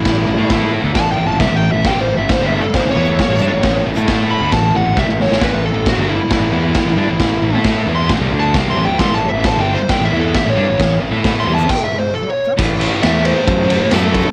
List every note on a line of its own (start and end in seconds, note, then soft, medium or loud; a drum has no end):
0.00 0.72 E4 medium
0.05 0.26 A1 medium
0.05 0.23 A2 medium
0.05 0.23 E3 medium
0.05 kick loud
0.05 snare loud
0.05 crash medium
0.26 0.39 A1 medium
0.26 0.38 A2 medium
0.26 0.36 E3 medium
0.37 0.81 A2 medium
0.37 0.81 A3 medium
0.37 0.83 E4 medium
0.37 0.83 A4 loud
0.50 kick loud
0.50 snare loud
0.50 crash medium
0.82 0.94 D2 loud
0.82 0.93 D3 medium
0.82 0.94 A3 medium
0.94 1.16 A1 medium
0.94 1.12 A2 medium
0.94 1.13 E3 medium
0.94 1.11 A5 loud
0.94 kick loud
0.94 snare loud
0.94 crash medium
1.12 1.27 G5 medium
1.17 1.28 A1 medium
1.17 1.27 A2 medium
1.17 1.27 E3 medium
1.27 1.39 A1 medium
1.27 1.40 A2 medium
1.27 1.40 E3 medium
1.27 1.40 A5 medium
1.39 1.50 C2 medium
1.39 1.51 C3 medium
1.39 1.51 G3 loud
1.39 1.56 E5 medium
1.39 kick loud
1.39 snare loud
1.39 crash medium
1.51 1.72 A1 medium
1.51 1.69 A2 medium
1.51 1.70 E3 medium
1.56 1.70 G5 medium
1.72 1.84 A1 medium
1.72 1.84 A2 medium
1.72 1.85 E3 medium
1.72 1.85 E5 medium
1.84 1.95 A1 loud
1.84 1.95 A2 medium
1.84 1.95 E3 loud
1.84 2.01 G5 medium
1.84 kick loud
1.84 snare loud
1.84 crash medium
1.95 2.16 A1 medium
1.95 2.14 A2 medium
1.95 2.14 E3 medium
2.01 2.15 C5 medium
2.17 2.38 A1 medium
2.17 2.36 A2 medium
2.17 2.37 E3 medium
2.17 2.30 E5 medium
2.29 2.45 C5 medium
2.29 kick loud
2.29 snare loud
2.29 crash medium
2.39 2.60 G1 medium
2.39 2.63 G2 medium
2.39 2.63 D3 medium
2.39 2.63 G3 loud
2.46 2.60 E5 medium
2.60 2.74 A4 medium
2.60 muted fingered electric bass stroke soft
2.60 muted distorted electric guitar stroke medium
2.74 2.91 C5 medium
2.74 muted fingered electric bass stroke soft
2.74 muted distorted electric guitar stroke medium
2.74 kick loud
2.74 snare loud
2.74 crash medium
2.85 2.96 A1 medium
2.85 2.95 A2 medium
2.85 2.95 E3 medium
2.91 3.76 C#5 medium
2.96 3.17 E2 loud
2.96 3.18 E3 medium
2.96 3.18 B3 loud
2.96 3.18 E4 loud
3.18 muted fingered electric bass stroke soft
3.18 muted distorted electric guitar stroke medium
3.18 kick loud
3.18 snare loud
3.18 crash medium
3.29 3.39 A1 medium
3.29 3.40 A2 medium
3.29 3.40 E3 medium
3.40 3.51 G2 loud
3.40 3.51 G3 medium
3.40 3.52 D4 medium
3.51 3.62 A1 medium
3.51 3.62 A2 medium
3.51 3.62 E3 medium
3.63 3.84 A1 medium
3.63 3.81 A2 medium
3.63 3.81 E3 medium
3.63 kick loud
3.63 snare loud
3.63 crash medium
3.86 3.96 A1 medium
3.86 3.97 A2 medium
3.86 3.96 E3 medium
3.96 4.38 A2 medium
3.96 4.40 A3 loud
3.96 4.41 E4 medium
3.96 4.41 A4 medium
4.07 kick loud
4.07 snare loud
4.07 crash medium
4.31 4.52 B5 medium
4.40 4.51 D2 loud
4.40 4.52 D3 medium
4.40 4.52 A3 medium
4.52 4.73 A1 medium
4.52 4.70 A2 medium
4.52 4.71 E3 medium
4.52 4.74 A5 medium
4.52 kick loud
4.52 snare loud
4.52 crash medium
4.74 4.84 A1 medium
4.74 4.84 A2 medium
4.74 4.84 E3 medium
4.74 4.97 F#5 medium
4.85 4.96 A1 medium
4.85 4.96 A2 medium
4.85 4.97 E3 medium
4.96 5.07 C2 medium
4.96 5.07 C3 medium
4.96 5.07 G3 loud
4.96 5.20 E5 medium
4.96 kick loud
4.96 snare medium
5.07 5.29 A1 medium
5.07 5.26 A2 medium
5.07 5.26 E3 medium
5.07 snare medium
5.20 5.42 C#5 medium
5.20 snare medium
5.30 5.41 A1 medium
5.30 5.38 A2 medium
5.30 5.39 E3 medium
5.30 snare loud
5.39 5.52 A1 loud
5.39 5.51 A2 loud
5.39 5.51 E3 loud
5.39 kick loud
5.39 snare loud
5.39 crash medium
5.43 5.64 B4 medium
5.52 5.74 A1 medium
5.52 5.70 A2 medium
5.52 5.70 E3 medium
5.66 5.86 A4 medium
5.74 5.96 A1 medium
5.74 5.92 A2 medium
5.74 5.93 E3 medium
5.86 6.09 F#4 medium
5.86 kick loud
5.86 snare loud
5.86 crash medium
5.95 6.18 G1 loud
5.95 6.18 G2 medium
5.95 6.18 D3 loud
5.95 6.19 G3 loud
6.09 6.30 E4 medium
6.19 muted distorted electric guitar stroke medium
6.19 muted fingered electric bass stroke soft
6.29 7.62 E4 loud
6.29 muted distorted electric guitar stroke medium
6.29 muted fingered electric bass stroke soft
6.29 kick loud
6.29 snare loud
6.29 crash medium
6.40 6.51 A1 medium
6.40 6.52 A2 medium
6.40 6.51 E3 medium
6.52 6.73 E2 medium
6.52 6.74 E3 medium
6.52 6.75 B3 medium
6.52 6.75 E4 medium
6.74 muted fingered electric bass stroke soft
6.74 muted distorted electric guitar stroke medium
6.74 kick loud
6.74 snare loud
6.74 crash medium
6.85 6.95 A1 medium
6.85 6.97 A2 medium
6.85 6.96 E3 medium
6.96 7.07 G2 loud
6.96 7.08 G3 medium
6.96 7.08 D4 loud
7.07 7.18 A1 medium
7.07 7.18 A2 medium
7.07 7.18 E3 medium
7.19 7.41 A1 medium
7.19 7.37 A2 medium
7.19 7.38 E3 medium
7.19 kick loud
7.19 snare loud
7.19 crash medium
7.42 7.53 A1 medium
7.42 7.54 A2 medium
7.42 7.53 E3 medium
7.53 7.85 A2 medium
7.53 7.86 A3 medium
7.53 7.87 E4 medium
7.53 7.87 A4 loud
7.64 kick loud
7.64 snare loud
7.64 crash medium
7.86 8.07 E2 medium
7.86 8.07 E3 medium
7.86 8.09 B3 medium
7.86 8.10 E4 loud
7.95 8.09 C6 medium
8.08 8.19 A1 loud
8.08 8.19 A2 medium
8.08 8.20 E3 medium
8.08 kick loud
8.08 snare loud
8.08 crash medium
8.20 8.30 C2 medium
8.20 8.31 C3 medium
8.20 8.31 G3 medium
8.31 8.52 D2 loud
8.31 8.54 D3 medium
8.31 8.54 A3 medium
8.31 8.54 D4 loud
8.39 8.54 A5 medium
8.54 8.75 C2 medium
8.54 8.76 C3 loud
8.54 8.77 G3 medium
8.54 8.77 C4 loud
8.54 kick loud
8.54 snare loud
8.54 crash medium
8.70 8.84 C6 medium
8.76 8.87 A1 loud
8.76 8.87 A2 loud
8.76 8.88 E3 loud
8.85 8.98 D2 medium
8.85 8.99 D3 medium
8.85 8.99 G5 medium
8.89 8.99 A3 loud
8.99 9.10 A1 loud
8.99 9.10 A2 medium
8.99 9.10 E3 loud
8.99 9.13 C6 loud
8.99 kick loud
8.99 snare loud
8.99 crash medium
9.10 9.31 A1 medium
9.10 9.29 A2 medium
9.10 9.29 E3 medium
9.14 9.29 A5 medium
9.29 9.54 A1 medium
9.29 9.43 E5 medium
9.34 9.51 A2 medium
9.34 9.52 E3 medium
9.44 9.61 A5 medium
9.44 kick loud
9.44 snare loud
9.44 crash medium
9.55 9.77 G1 loud
9.55 9.77 G2 medium
9.55 9.77 D3 loud
9.55 9.78 G3 loud
9.61 9.74 G5 medium
9.74 9.88 C5 medium
9.74 muted fingered electric bass stroke soft
9.74 muted distorted electric guitar stroke medium
9.89 10.04 G5 medium
9.89 muted distorted electric guitar stroke medium
9.89 muted fingered electric bass stroke soft
9.89 kick loud
9.89 snare loud
9.89 crash medium
9.99 10.11 A1 medium
9.99 10.09 A2 medium
9.99 10.09 E3 medium
10.05 10.19 E5 loud
10.10 10.33 E2 medium
10.10 10.32 E3 medium
10.10 10.33 B3 medium
10.10 10.33 E4 loud
10.20 10.34 A4 medium
10.33 10.50 E5 medium
10.33 muted distorted electric guitar stroke medium
10.33 muted fingered electric bass stroke soft
10.33 kick loud
10.33 snare loud
10.33 crash medium
10.44 10.56 A1 medium
10.44 10.56 A2 medium
10.44 10.55 E3 medium
10.50 10.93 C#5 medium
10.56 10.67 G2 loud
10.56 10.67 G3 medium
10.56 10.67 D4 medium
10.67 10.78 A1 medium
10.67 10.76 A2 medium
10.67 10.77 E3 medium
10.78 11.00 A1 medium
10.78 10.96 A2 medium
10.78 10.96 E3 medium
10.78 kick loud
10.78 snare loud
10.78 crash medium
11.01 11.12 A1 medium
11.01 11.12 A2 medium
11.01 11.10 E3 medium
11.11 11.44 A2 medium
11.11 11.45 A3 medium
11.11 11.45 E4 loud
11.11 11.46 A4 loud
11.24 kick loud
11.24 snare loud
11.24 crash medium
11.40 11.54 C6 medium
11.45 11.67 E2 medium
11.45 11.67 E3 loud
11.45 11.68 B3 medium
11.45 11.68 E4 loud
11.55 11.69 A5 medium
11.69 11.84 G5 loud
11.69 kick loud
11.69 crash loud
11.84 11.98 E5 medium
11.98 12.13 C5 medium
12.14 12.28 A4 medium
12.30 12.51 C#5 loud
12.57 12.87 A1 loud
12.57 13.01 A2 loud
12.57 12.83 E3 loud
12.57 12.79 A3 loud
12.57 kick loud
12.57 crash loud
12.79 13.03 E3 medium
12.79 13.05 A3 medium
12.79 ride medium
13.02 13.32 E2 medium
13.02 13.90 A2 loud
13.02 13.71 E3 medium
13.02 13.67 A3 loud
13.02 13.25 E5 medium
13.02 snare loud
13.02 ride loud
13.25 13.90 C5 medium
13.25 ride medium
13.47 13.76 F#2 loud
13.47 kick loud
13.47 ride loud
13.69 13.92 E3 medium
13.69 13.94 A3 medium
13.69 ride medium
13.91 14.20 F#2 medium
13.91 14.31 A2 medium
13.91 14.15 E3 medium
13.91 14.31 A4 medium
13.91 snare loud
13.91 ride loud
13.95 14.11 A3 medium
14.13 14.31 E3 medium
14.13 14.31 A3 medium
14.13 kick medium
14.13 ride medium